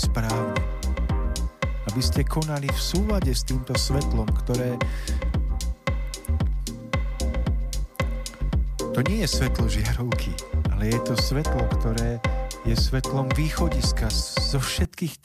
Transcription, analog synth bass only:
X:1
M:4/4
L:1/16
Q:"Swing 16ths" 1/4=113
K:Cm
V:1 name="Analog synth bass" clef=bass
C,, z4 z C,, B,,, z C,, B,,, z4 E,, | z6 C,, B,,, z2 G,,, z2 E,, B,,, z | C,, z4 z C,, B,,, z C,, B,,, z4 E,, | z6 C,, B,,, z2 G,,, z4 G,,, |
C,, z4 z C,, B,,, z C,, B,,, z4 E,, | z6 C,, B,,, z2 G,,, z4 G,,, | C,, z4 z C,, B,,, z C,, B,,, z4 E,, |]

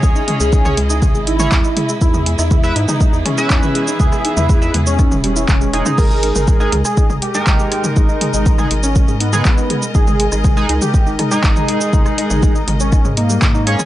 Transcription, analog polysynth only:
X:1
M:4/4
L:1/16
Q:1/4=121
K:G#m
V:1 name="Analog polysynth"
[CGc]4- [CGc] [CGc] z4 z [CGc] z4 | z4 z [EBe] z4 z [EBe]4- [EBe]- | [EBe]4- [EBe] [EBe] z8 [G,DG]2- | [G,DG]4- [G,DG] [G,DG] z4 z [G,DA]4- [G,DA]- |
[G,DA]4- [G,DA] [G,DG] z4 z [G,DG] z4 | z4 z [G,DG] z4 z [G,DG]4- [G,DG]- | [G,DG]4- [G,DG] z8 z [CGc]2 |]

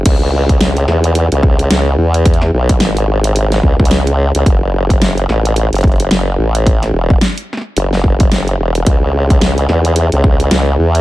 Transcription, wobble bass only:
X:1
M:4/4
L:1/16
Q:"Swing 16ths" 1/4=109
K:C#m
V:1 name="Wobble bass" clef=bass
C,,6 E,,3 C,,3 C,,2 E,,2- | E,,2 B,,,2 G,,,6 C,, C,,4 C,, | F,,,6 A,,,3 F,,,3 F,,,2 A,,,2- | A,,,2 E,,,2 z4 F,,,6 E,,,2 |
C,,6 E,,3 C,,3 C,,2 E,,2 |]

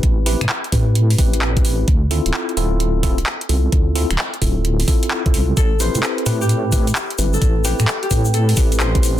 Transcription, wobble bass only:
X:1
M:4/4
L:1/16
Q:"Swing 16ths" 1/4=130
K:Am
V:1 name="Wobble bass" clef=bass
A,,,3 A,, z2 A,,4 A,,,6 | D,,3 D,,, z2 D,,,6 z2 C,,2 | D,,3 D,,, z2 D,,,4 z4 C,,2 | A,,,3 A,, z2 A,,6 z2 G,,,2 |
A,,,3 A,, z2 A,,4 A,,,6 |]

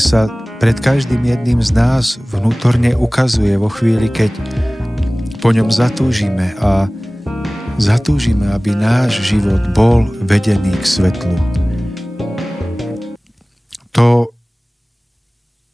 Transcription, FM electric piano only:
X:1
M:4/4
L:1/16
Q:"Swing 16ths" 1/4=73
K:Bbdor
V:1 name="FM electric piano"
[F,A,CDE]3 [F,A,CDE]4- [F,A,CDE] [F,A,CDE] z6 z | [G,B,CEG]3 [G,B,CEG]4- [G,B,CEG] [F,A,CDE]3 [F,A,DEc]4- [F,A,DEc] | [F,A,CDE]3 [F,A,CDE]4- [F,A,CDE] [F,A,CDE] z6 z | [G,B,CEG]3 [G,B,CEG]4- [G,B,CEG] [F,A,CDE]3 [F,A,DEc]4- [F,A,DEc] |]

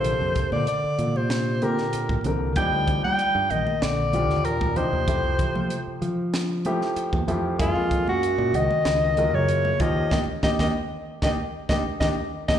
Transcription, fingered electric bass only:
X:1
M:4/4
L:1/16
Q:1/4=95
K:Eblyd
V:1 name="Fingered electric bass" clef=bass
B,,, F,, z B,, z2 B,,6 z A,,, C,,2 | E,, D,,2 z2 G,, B,,, z B,,,3 E,,4 E,, | F,, C,, z F, z2 F,6 z =E,, F,,2 | _G,, F,,2 z2 B,, _D,, z D,,3 G,,3 E,,2 |
E,, z E,, E,, z3 E,, z2 E,, z E,, z2 E,, |]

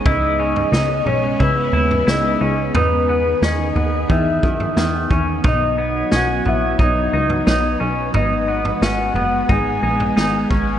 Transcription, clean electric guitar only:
X:1
M:4/4
L:1/8
Q:1/4=89
K:B
V:1 name="Clean electric guitar"
E C D C E E E C | D B, C B, D, D, D, C | D B, C B, D D D C | D B, C B, D D D C |]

